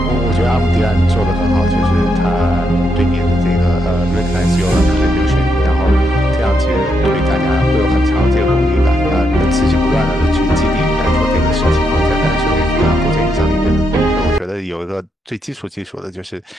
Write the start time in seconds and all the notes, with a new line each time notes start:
Already playing: D#1 C4 D#5 A#5 D#6 A#6
0.10 F1 F2 F3 G#3 C4 G#4 C5 F5
0.40 F3
0.69 F2
0.97 F2
1.25 F2 G#3 G#5
1.55 F2
1.83 F2 D6
2.12 F3
2.40 F2 F3 F5 D#6, cymbal swell
2.70 F3
2.99 F2
3.27 F2
3.57 F2
3.86 F2
4.14 F2 F4 F5
4.43 F3
4.71 C2 D#3 G3 C4 D#4 G4 C5 G5, impact
5.00 C2 F3 G6
5.30 C2 C3 G3 D4
5.59 C2 D#3 C4
5.87 C2 G3 D#4 G4 G5
6.15 C3 D5
6.45 C2 G3 C5 C6
6.73 C2 D#3 A#4 A#5
6.89 G#4 G#5
7.02 C2 G3 C4 G4 G5
7.31 C2 F3
7.60 C2 C3 G3 D#4
7.90 C2 D#3
8.17 C2 G3 F4 F5
8.48 C3 D#6
8.76 C2 G3 D#4 F4 F5
9.04 C2 D#3 D4
9.33 D#1 D#2 D#3 G3 A#3 C4 D#4 G4 D#5 G5 A#5
9.62 D#2 F3
9.91 D#2 D#3 G3 A#3
10.20 D#2 D#3 D4
10.48 D#2 G3 C4 G4 G5
10.79 D#3 A#3
11.06 D#2 G3 C4 C5 C6 D6
11.34 D#2 D#3 A#4 A#5
11.51 G#4 G#5
11.62 D#2 G3 A#3 G4 C5 G5 C6
11.93 D#2 F3 D4
12.22 D#2 D#3 G3 C4
12.50 D#2 D#3 A#3
12.79 D#2 G3 C4 F4 F5
13.09 D#3 A#3
13.36 D#2 G3 D#4 D#5
13.66 D#2 D#3
13.93 D#1 D#2 D#3 G#3 C4 D#4 G#4 C5 D#5 G#5
14.23 D#2 A#3